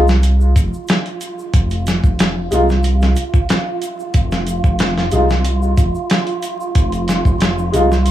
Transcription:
Already playing: detuned saw bass C2, synth texture F4
0.08 snare, shaker
0.23 closed hi-hat, shaker
0.41 shaker
0.56 detuned saw bass F1, kick, closed hi-hat, shaker
0.73 shaker
0.88 snare, closed hi-hat, shaker
1.06 closed hi-hat
1.21 closed hi-hat, shaker
1.39 shaker
1.54 detuned saw bass F1, kick, closed hi-hat, shaker
1.71 closed hi-hat, shaker
1.87 snare, closed hi-hat, shaker
2.04 detuned saw bass F1, kick, shaker
2.19 snare, closed hi-hat, shaker
2.51 detuned saw bass C2, felt piano G#3 D#4 F4, closed hi-hat, shaker
2.69 snare, shaker
2.83 closed hi-hat, shaker
3.02 snare, shaker
3.16 closed hi-hat, shaker
3.34 kick, shaker
3.49 snare, closed hi-hat, shaker
3.82 closed hi-hat, shaker
4.00 shaker
4.14 detuned saw bass F1, kick, closed hi-hat, shaker
4.32 snare, shaker
4.47 closed hi-hat, shaker
4.64 detuned saw bass F1, kick, shaker
4.79 snare, closed hi-hat, shaker
4.98 snare
5.12 detuned saw bass C2, felt piano G#3 D#4 F4, closed hi-hat, shaker
5.30 snare, shaker
5.45 closed hi-hat, shaker
5.62 shaker
5.77 detuned saw bass F1, kick, closed hi-hat, shaker
5.95 shaker
6.10 snare, closed hi-hat, shaker
6.27 closed hi-hat
6.42 closed hi-hat, shaker
6.60 shaker
6.75 detuned saw bass F1, kick, closed hi-hat, shaker
6.92 closed hi-hat, shaker
7.08 snare, closed hi-hat, shaker
7.25 detuned saw bass F1, kick, shaker
7.40 snare, closed hi-hat, shaker
7.58 shaker
7.72 detuned saw bass C2, felt piano G#3 D#4 F4, closed hi-hat, shaker
7.92 snare, shaker
8.06 closed hi-hat, shaker

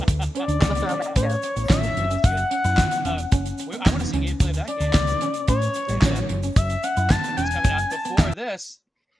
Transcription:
0.08 fingered electric bass D2, kick, closed hi-hat, shaker
0.22 muted clean electric guitar stroke, closed hi-hat, shaker
0.35 clean electric guitar C#4, analog synth lead D5, closed hi-hat
0.48 fingered electric bass D2, clean electric guitar D4, closed hi-hat, shaker
0.61 fingered electric bass C#2, muted clean electric guitar stroke, kick, snare, clap, shaker
0.75 clean electric guitar B3, closed hi-hat, shaker
0.89 clean electric guitar C#4, closed hi-hat, shaker
1.02 closed hi-hat, shaker
1.16 fingered electric bass A2, clean electric guitar C#4, analog synth lead C#5, kick, closed hi-hat, shaker
1.29 closed hi-hat, shaker
1.42 muted clean electric guitar stroke, closed hi-hat, shaker
1.56 fingered electric bass A1, clean electric guitar B3, closed hi-hat, shaker
1.69 fingered electric bass A1, clean electric guitar C#4, analog synth lead E5, kick, snare, clap, shaker
1.83 muted clean electric guitar stroke, closed hi-hat, shaker
1.97 fingered electric bass F#1, closed hi-hat
2.10 clean electric guitar C#4, closed hi-hat, shaker
2.24 fingered electric bass F#1, analog synth lead F#5, kick, closed hi-hat, shaker
2.37 muted clean electric guitar stroke, closed hi-hat, shaker
2.51 clean electric guitar C#4, closed hi-hat
2.64 fingered electric bass F#2, clean electric guitar E4, closed hi-hat, shaker
2.77 muted clean electric guitar stroke, kick, snare, clap, shaker
2.91 clean electric guitar B3, closed hi-hat, shaker
3.05 fingered electric bass E1, clean electric guitar C#4, closed hi-hat, shaker
3.18 closed hi-hat, shaker
3.32 fingered electric bass F#1, clean electric guitar C#4, kick, closed hi-hat, shaker
3.46 closed hi-hat, shaker
3.58 muted clean electric guitar stroke, closed hi-hat, shaker
3.72 clean electric guitar B3, closed hi-hat, shaker
3.86 fingered electric bass E1, muted clean electric guitar stroke, kick, snare, clap, shaker
3.99 clean electric guitar B3, closed hi-hat, shaker
4.13 fingered electric bass C#2, clean electric guitar C#4, closed hi-hat
4.27 closed hi-hat, shaker
4.40 fingered electric bass D2, kick, closed hi-hat, shaker
4.53 muted clean electric guitar stroke, closed hi-hat, shaker
4.68 clean electric guitar C#4, analog synth lead D5, closed hi-hat
4.80 fingered electric bass D2, clean electric guitar D4, closed hi-hat, shaker
4.93 fingered electric bass C#2, muted clean electric guitar stroke, kick, snare, clap, shaker
5.07 clean electric guitar B3, closed hi-hat, shaker
5.21 clean electric guitar C#4, closed hi-hat, shaker
5.34 closed hi-hat, shaker
5.48 fingered electric bass A2, clean electric guitar C#4, analog synth lead C#5, kick, closed hi-hat, shaker
5.62 closed hi-hat, shaker
5.74 muted clean electric guitar stroke, closed hi-hat, shaker
5.89 fingered electric bass A1, clean electric guitar B3, closed hi-hat, shaker
6.01 fingered electric bass A1, clean electric guitar C#4, kick, snare, clap, shaker
6.16 muted clean electric guitar stroke, closed hi-hat, shaker
6.29 fingered electric bass F#1, closed hi-hat
6.43 clean electric guitar C#4, closed hi-hat, shaker
6.56 fingered electric bass F#1, analog synth lead E5, kick, closed hi-hat, shaker
6.70 muted clean electric guitar stroke, closed hi-hat, shaker
6.83 clean electric guitar C#4, analog synth lead F#5, closed hi-hat, shaker
6.97 fingered electric bass F#2, clean electric guitar E4, closed hi-hat, shaker
7.10 analog synth lead A5, muted clean electric guitar stroke, kick, snare, clap, shaker
7.24 clean electric guitar B3, closed hi-hat, shaker
7.37 fingered electric bass E1, clean electric guitar C#4, analog synth lead G#5, closed hi-hat, shaker
7.51 closed hi-hat, shaker
7.64 fingered electric bass F#1, clean electric guitar C#4, kick, closed hi-hat, shaker
7.78 closed hi-hat, shaker
7.91 analog synth lead A5, muted clean electric guitar stroke, closed hi-hat, shaker
8.05 clean electric guitar B3, closed hi-hat, shaker
8.18 fingered electric bass E1, analog synth lead E5, kick, snare, clap, shaker

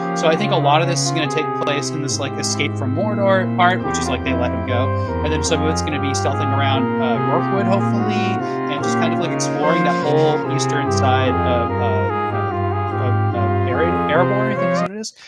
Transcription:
Already playing: pipe organ F3 A#3 C#4, cello F3, trumpet G4
0.39 pipe organ C#3, cello C#3, trumpet F4
0.62 trumpet D#4
0.82 pipe organ B3 C#4, trumpet C#4
1.05 trumpet F4
1.24 cello C3, pipe organ C3, trumpet G#4
1.69 pipe organ C4 E4
2.11 cello G#2, pipe organ G#2, trumpet G4
2.55 pipe organ C4 E4
2.96 cello A#2, pipe organ A#2
3.41 pipe organ C4 E4
3.79 pipe organ C4 G4
3.83 cello E2, pipe organ E2, trumpet G4
4.06 trumpet F4
4.25 pipe organ F2, cello F2, trumpet E4
4.67 pipe organ G2, cello G2, trumpet C5
5.08 pipe organ E2, cello E2, trumpet A#4
5.45 pipe organ C4 F4
5.49 cello F2, pipe organ F2, trumpet G#4
5.91 pipe organ G2, cello G2, trumpet G4
6.28 pipe organ C4 F4, trumpet G#4
6.33 pipe organ G#2, cello G#2
6.74 pipe organ A#2, cello A#2, trumpet A#4
7.16 pipe organ C3, cello C3, trumpet G#4
7.38 trumpet G4
7.58 pipe organ A#2, cello A#2, trumpet F4
7.79 trumpet G#4
7.94 pipe organ C4 D#4 F4
7.98 pipe organ A2, cello A2, trumpet F#4
8.40 pipe organ C3, cello C3, trumpet F4
8.77 pipe organ A#3 C#4 F4
8.81 pipe organ A#2, cello A#2, trumpet G4
9.04 trumpet F4
9.22 cello C#3, pipe organ C#3, trumpet D#4
9.62 pipe organ F3, cello F3, trumpet C5
10.04 pipe organ C#3, cello C#3, trumpet A#4
10.43 cello C3, pipe organ C3 C4 E4, trumpet G#4
10.87 cello G2, pipe organ G2, trumpet G4
11.24 pipe organ C4 F4, trumpet G#4
11.28 pipe organ F2, cello F2
11.69 pipe organ G2, cello G2, trumpet A#4
12.10 pipe organ G#2, cello G#2, trumpet G#4
12.32 trumpet G4
12.51 pipe organ G2, cello G2, trumpet F4
12.72 trumpet G#4
12.90 cello G#2, pipe organ G#2 C4 F4, trumpet G4
13.33 pipe organ G2, cello G2, trumpet F4
13.70 pipe organ C4 F4
13.74 cello F2, pipe organ F2, trumpet G#4
14.16 pipe organ C3, cello C3, trumpet C5
14.57 pipe organ F3, cello F3, trumpet C#5
14.79 trumpet D#5

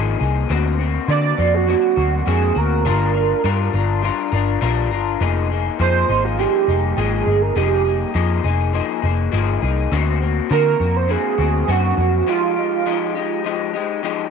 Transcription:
Already playing: picked electric bass G#1, clean electric guitar F3 A#3 D#4 G#4
0.19 picked electric bass C2, clean electric guitar A#3 D#4 G#4
0.49 picked electric bass D2, clean electric guitar D3 A#3 C4 F#4
0.79 clean electric guitar A#3 C4 F#4
1.08 clean electric guitar D3 A#3 C4 F#4, picked electric bass D3, soft synth lead D5
1.38 picked electric bass F2, clean electric guitar A#3 C4 F#4
1.54 soft synth lead F#4
1.67 clean electric guitar D3 A#3 C4 F#4
1.96 picked electric bass D2, clean electric guitar A#3 C4 F#4
2.26 picked electric bass F2, clean electric guitar D3 A#3 C4 F#4, soft synth lead G#4
2.55 picked electric bass D2, clean electric guitar A#3 C4 F#4, soft synth lead A#4
2.85 picked electric bass G1, clean electric guitar G3 D4 F4 A#4
3.14 clean electric guitar D4 F4 A#4
3.44 picked electric bass G2, clean electric guitar G3 D4 F4 A#4
3.73 picked electric bass G1, clean electric guitar D4 F4 A#4
4.02 clean electric guitar G3 D4 F4 A#4
4.32 picked electric bass G1, clean electric guitar D4 F4 A#4
4.61 picked electric bass A#1, clean electric guitar G3 D4 F4 A#4
4.91 picked electric bass G1, clean electric guitar D4 F4 A#4
5.20 picked electric bass F1, clean electric guitar F3 A#3 D#4 G#4
5.50 clean electric guitar A#3 D#4 G#4
5.79 picked electric bass F2, clean electric guitar F3 A#3 D#4 G#4, soft synth lead C5
6.09 picked electric bass G#1, clean electric guitar A#3 D#4 G#4
6.24 soft synth lead F4
6.37 clean electric guitar F3 A#3 D#4 G#4, soft synth lead G4
6.67 picked electric bass F1, clean electric guitar A#3 D#4 G#4
6.97 picked electric bass G#1, clean electric guitar F3 A#3 D#4 G#4, soft synth lead G#4
7.26 picked electric bass G1, clean electric guitar A#3 D#4 G#4
7.42 soft synth lead A#4
7.56 picked electric bass F1, clean electric guitar F3 A#3 D#4 G#4, soft synth lead G4
7.85 clean electric guitar A#3 D#4 G#4
8.14 picked electric bass F2, clean electric guitar F3 A#3 D#4 G#4
8.44 picked electric bass F1, clean electric guitar A#3 D#4 G#4
8.73 clean electric guitar F3 A#3 D#4 G#4
9.02 picked electric bass F1, clean electric guitar A#3 D#4 G#4
9.32 picked electric bass G1, clean electric guitar F3 A#3 D#4 G#4
9.62 picked electric bass C2, clean electric guitar A#3 D#4 G#4
9.91 picked electric bass D2, clean electric guitar D3 A#3 C4 F#4
10.20 clean electric guitar A#3 C4 F#4
10.50 clean electric guitar D3 A#3 C4 F#4, picked electric bass D3, soft synth lead A#4
10.80 picked electric bass F2, clean electric guitar A#3 C4 F#4
10.96 soft synth lead C5
11.08 clean electric guitar D3 A#3 C4 F#4, soft synth lead G#4
11.38 picked electric bass D2, clean electric guitar A#3 C4 F#4
11.68 picked electric bass F#2, clean electric guitar D3 A#3 C4 F#4, soft synth lead F#4
11.97 picked electric bass F2, clean electric guitar A#3 C4 F#4
12.26 clean electric guitar F3 G#3 D#4 G4, soft synth lead F4
12.56 clean electric guitar G#3 D#4 G4
12.86 clean electric guitar F3 G#3 D#4 G4
13.15 clean electric guitar G#3 D#4 G4
13.44 clean electric guitar F3 G#3 D#4 G4
13.73 clean electric guitar G#3 D#4 G4
14.03 clean electric guitar F3 G#3 D#4 G4

